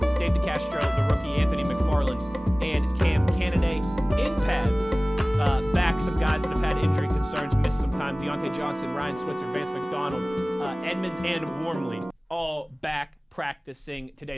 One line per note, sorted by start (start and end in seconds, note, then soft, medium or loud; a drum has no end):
0.00 0.57 B1 loud
0.00 1.33 F#3 medium
0.00 1.34 A3 medium
0.00 1.33 B3 medium
0.00 1.34 D4 medium
0.00 1.35 A4 medium
0.00 2.98 B4 medium
0.00 0.67 D5 loud
0.00 2.98 A5 medium
0.00 2.98 C#6 medium
0.00 3.52 D6 medium
0.00 open hi-hat medium
0.00 shaker medium
0.16 cross-stick medium
0.16 shaker medium
0.28 kick loud
0.28 low conga medium
0.28 shaker medium
0.43 high bongo medium
0.43 shaker medium
0.55 1.07 A1 loud
0.55 cross-stick loud
0.55 open hi-hat soft
0.55 low bongo medium
0.55 shaker medium
0.71 1.28 E5 loud
0.71 shaker medium
0.83 kick medium
0.83 clap loud
0.83 high bongo medium
0.83 shaker medium
0.98 mid tom loud
0.98 shaker medium
1.10 1.39 A1 medium
1.10 kick loud
1.10 cross-stick loud
1.10 open hi-hat medium
1.10 low bongo medium
1.10 shaker medium
1.25 2.35 D5 loud
1.25 shaker medium
1.36 1.77 B1 loud
1.36 2.97 F#3 medium
1.36 2.98 A3 medium
1.36 2.98 B3 medium
1.36 2.99 D4 medium
1.36 kick loud
1.36 low conga medium
1.36 shaker medium
1.41 2.99 E4 medium
1.65 open hi-hat medium
1.65 low conga medium
1.65 shaker medium
1.80 2.21 B1 medium
1.80 shaker medium
1.92 kick medium
1.92 high bongo medium
1.92 shaker medium
2.07 cross-stick loud
2.07 shaker medium
2.19 2.71 A1 loud
2.19 open hi-hat medium
2.19 shaker medium
2.34 cross-stick medium
2.34 shaker medium
2.47 kick loud
2.47 low conga medium
2.47 shaker medium
2.62 cross-stick medium
2.62 high bongo medium
2.62 shaker medium
2.74 3.00 B1 medium
2.74 3.00 A5 medium
2.74 open hi-hat soft
2.74 low bongo medium
2.74 shaker medium
2.89 shaker medium
3.01 3.27 D2 loud
3.01 3.56 F3 medium
3.01 3.56 F#3 medium
3.01 3.56 C4 medium
3.01 3.55 D4 medium
3.01 3.55 A#4 medium
3.01 3.57 A#4 medium
3.01 3.55 F#5 medium
3.01 3.16 G#5 medium
3.01 3.55 C6 medium
3.01 kick loud
3.01 clap loud
3.01 high bongo medium
3.01 shaker medium
3.16 3.53 F#5 medium
3.16 mid tom loud
3.16 shaker medium
3.28 3.54 C2 loud
3.28 kick loud
3.28 cross-stick loud
3.28 open hi-hat medium
3.28 low bongo medium
3.28 shaker medium
3.43 shaker medium
3.54 3.95 G1 loud
3.54 5.69 G3 medium
3.54 5.70 B3 medium
3.54 5.70 D4 medium
3.54 5.71 E4 medium
3.54 5.72 A4 medium
3.54 5.72 G5 medium
3.54 5.72 B5 medium
3.54 5.72 E6 medium
3.54 kick loud
3.54 low conga medium
3.54 shaker medium
3.59 5.71 A4 medium
3.83 open hi-hat medium
3.83 low conga medium
3.83 shaker medium
3.98 4.35 F#1 medium
3.98 cross-stick medium
3.98 shaker medium
4.10 4.41 D5 loud
4.10 kick medium
4.10 high bongo medium
4.10 shaker medium
4.25 cross-stick loud
4.25 shaker medium
4.37 4.89 G1 medium
4.37 4.68 B4 loud
4.37 open hi-hat medium
4.37 shaker medium
4.52 cross-stick medium
4.52 shaker medium
4.65 5.20 A4 loud
4.65 kick loud
4.65 low conga medium
4.65 shaker medium
4.80 high bongo medium
4.80 shaker medium
4.92 5.43 G1 medium
4.92 cross-stick medium
4.92 open hi-hat soft
4.92 low bongo medium
4.92 shaker medium
5.07 shaker medium
5.19 5.77 A4 loud
5.19 kick loud
5.19 clap loud
5.19 high bongo medium
5.19 shaker medium
5.34 mid tom loud
5.34 shaker medium
5.46 5.72 G1 loud
5.46 kick loud
5.46 cross-stick loud
5.46 open hi-hat medium
5.46 low bongo medium
5.46 shaker medium
5.62 shaker medium
5.72 6.14 F#1 loud
5.72 7.87 F#3 medium
5.72 7.88 A3 medium
5.72 7.88 C#4 medium
5.72 7.89 E4 medium
5.72 6.17 F#4 loud
5.72 7.90 A4 medium
5.72 7.90 F#5 medium
5.72 7.90 C#6 medium
5.72 7.90 E6 medium
5.72 kick loud
5.72 low conga medium
5.72 shaker medium
5.77 7.90 A4 medium
5.89 low bongo medium
5.89 shaker medium
6.01 open hi-hat medium
6.01 low conga medium
6.01 shaker medium
6.16 6.53 A1 medium
6.16 7.61 F#4 loud
6.16 shaker medium
6.28 kick loud
6.28 clap loud
6.28 high bongo medium
6.28 shaker medium
6.44 cross-stick loud
6.44 shaker medium
6.55 6.81 F#1 loud
6.55 open hi-hat medium
6.55 high bongo soft
6.55 shaker medium
6.71 cross-stick medium
6.71 shaker medium
6.83 6.97 F#2 loud
6.83 low conga medium
6.83 shaker medium
6.98 cross-stick medium
6.98 mid tom medium
6.98 high bongo medium
6.98 shaker medium
7.10 7.24 A1 medium
7.10 open hi-hat soft
7.10 low bongo medium
7.10 shaker medium
7.25 shaker medium
7.37 clap loud
7.37 high bongo medium
7.37 shaker medium
7.52 7.64 F#1 medium
7.52 mid tom loud
7.52 shaker medium
7.64 7.79 F#1 loud
7.64 cross-stick loud
7.64 open hi-hat medium
7.64 low bongo medium
7.64 shaker medium
7.80 7.91 A1 medium
7.80 shaker medium
7.90 10.05 F#3 medium
7.90 10.06 B3 medium
7.90 10.07 C#4 medium
7.90 10.07 D4 medium
7.90 9.04 E4 medium
7.90 11.70 B4 medium
7.90 11.70 A5 medium
7.90 11.70 C#6 medium
7.90 12.11 D6 medium
7.90 low conga medium
7.90 shaker medium
7.95 10.08 A4 medium
8.19 low conga medium
8.19 shaker medium
8.34 shaker soft
8.47 high bongo medium
8.47 shaker medium
8.62 shaker medium
8.74 shaker medium
8.89 shaker medium
9.01 10.13 F#4 loud
9.01 low conga medium
9.01 shaker medium
9.16 high bongo medium
9.16 shaker soft
9.28 low bongo medium
9.28 shaker medium
9.44 shaker medium
9.56 high bongo medium
9.56 shaker medium
9.71 shaker soft
9.83 low bongo medium
9.83 shaker medium
9.98 shaker medium
10.09 11.70 F#3 medium
10.09 11.70 B3 medium
10.09 11.71 C#4 medium
10.09 11.72 D4 medium
10.09 10.68 A4 loud
10.09 low conga medium
10.09 shaker medium
10.13 11.72 A4 medium
10.37 low conga medium
10.37 shaker medium
10.52 shaker soft
10.65 12.02 E4 medium
10.65 high bongo medium
10.65 shaker medium
10.80 shaker medium
10.92 shaker medium
11.07 shaker soft
11.19 low conga medium
11.19 shaker medium
11.34 high bongo medium
11.34 shaker soft
11.47 low bongo medium
11.47 shaker medium
11.62 shaker medium
11.74 12.11 F#3 medium
11.74 12.11 C4 medium
11.74 12.11 D4 medium
11.74 12.11 F4 medium
11.74 12.11 A#4 medium
11.74 12.11 F5 medium
11.74 12.11 C6 medium
11.74 high bongo medium
11.74 shaker medium
11.89 shaker soft
12.01 low bongo medium
12.01 shaker medium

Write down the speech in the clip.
Dave DeCastro, the rookie Anthony McFarland, and Cam Canaday in pads. Uh, back some guys that have had injury concerns, missed some time. Diontae Johnson, Ryan Switzer, Vance McDonald, uh, Edmunds, and Wormley all back practicing today.